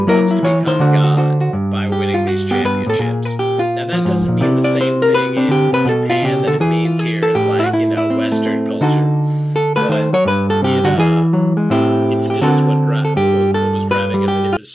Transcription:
0.07 F#3 A#3 E4 A#4
0.31 E4
0.43 E3 C#5
0.67 D#3 C5
0.79 D3 A3 D4 F#4
1.04 F#4
1.17 D4 F#4 C5
1.41 F#4
1.53 G2
1.92 G4
2.14 F4
2.27 F#4
2.51 B3 G4
2.64 G2 B4
2.86 A2 A4
2.99 A#2 G#4
3.25 A#4
3.39 G4
3.59 F4
3.93 F3
4.05 G#2
4.28 A#2
4.40 C3 E4 G4 D5
4.64 D5
4.81 C5
5.02 A#4
5.14 B4
5.37 C4 D4
5.48 D3 G4
5.72 C3 B4
5.85 B2 A4
6.10 F4
6.22 C#3 G4
6.47 D3 A4
6.60 E3 G#4
6.85 F4
6.99 G#4
7.23 A4
7.35 A2 G4
7.59 F#4
7.73 E4
7.97 E4
8.10 C4
8.32 A3
8.46 C4
8.81 D3 D#4 F#4 A4
9.56 A4
9.76 A3 B4
9.89 D#3 C5
10.13 F#3 C#5
10.25 G2 B4
10.50 A4
10.62 C3 G4
10.84 D3 F#4
10.97 E3 G#4
11.33 F#3
11.57 G#3
11.70 A2 C4 E4 G4
12.30 G4
12.42 D3 C4 F#4 A4
13.05 A4
13.16 G2 G4
13.54 A4
13.91 B4
14.14 G3
14.28 G4
14.53 F4

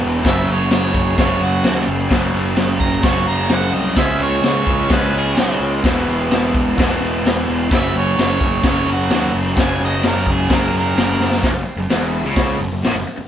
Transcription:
Already playing: E2 B2 E3
0.04 E1
0.21 F#2 C#3
0.25 F#1 F#3 E5, kick, snare, crash
0.48 F#1 C#5
0.71 F#1 C#5, snare, crash
0.94 F#1, kick
1.16 F#1 F#2 C#3 C#5, kick, snare, crash
1.21 F#3
1.41 F#1 F#4
1.63 D#2, snare, crash
1.87 F#1
2.08 F#1 F#2 C#3, kick, snare, crash
2.13 F#3
2.33 F#1
2.56 F#1, snare, crash
2.80 F#1 A#5, kick
3.02 F#1 F#2 C#3 C#6, kick, snare, crash
3.07 F#3
3.28 F#1 A#5
3.49 F#1 F#5, snare, crash
3.72 C2 D#5
3.95 C#2 C#3 G#3 E5, kick, snare, crash
4.00 C#4
4.20 C#2 C#5
4.42 C#2 C#5, snare, crash
4.67 C#2, kick
4.88 C#2 C#3 G#3, kick, snare, crash
4.92 C#4 B4
5.13 C#2
5.18 G#4
5.37 B1, snare, crash
5.59 C#2
5.82 E1 E2 B2, kick, snare, crash
5.87 E3
6.06 E1
6.31 E1, snare, crash
6.54 E1, kick
6.76 E1 E2 B2, kick, snare, crash
6.81 E3
7.01 E1
7.24 E1, snare, crash
7.48 E1
7.69 F#1 F#2 C#3, kick, snare, crash
7.74 F#3 E5
7.94 F#1 C#5
8.17 F#1 C#5, snare, crash
8.41 F#1, kick
8.63 F#1 F#2 C#3, kick, snare, crash
8.68 F#3 C#5
8.87 F#1
8.92 F#4
9.10 D#2, snare, crash
9.33 F#1
9.55 F#1 F#2 C#3, kick, snare, crash
9.60 F#3 G#5
9.81 F#1 D#5
10.03 F#1 A#4, snare, crash
10.26 F#1, kick
10.32 G#4
10.49 F#1 F#2 C#3, kick, snare, crash
10.53 F#3 A#4
10.72 F#1
10.78 A#4
10.96 F#1, snare, crash
11.18 F#1, snare
11.32 snare
11.43 F#1 F#2, kick, snare, open hi-hat
11.53 F#1 F#2
11.66 muted overdriven electric guitar stroke, muted picked electric bass stroke
11.77 F#1 F#2
11.89 E1 E2, snare, open hi-hat
12.24 C#2 C#3
12.36 kick, snare, open hi-hat
12.59 F#1 F#2
12.71 F#1 F#2
12.84 A1 A2, snare, open hi-hat
12.94 F#1 F#2
13.06 muted picked electric bass stroke, muted overdriven electric guitar stroke
13.18 muted overdriven electric guitar stroke, muted picked electric bass stroke

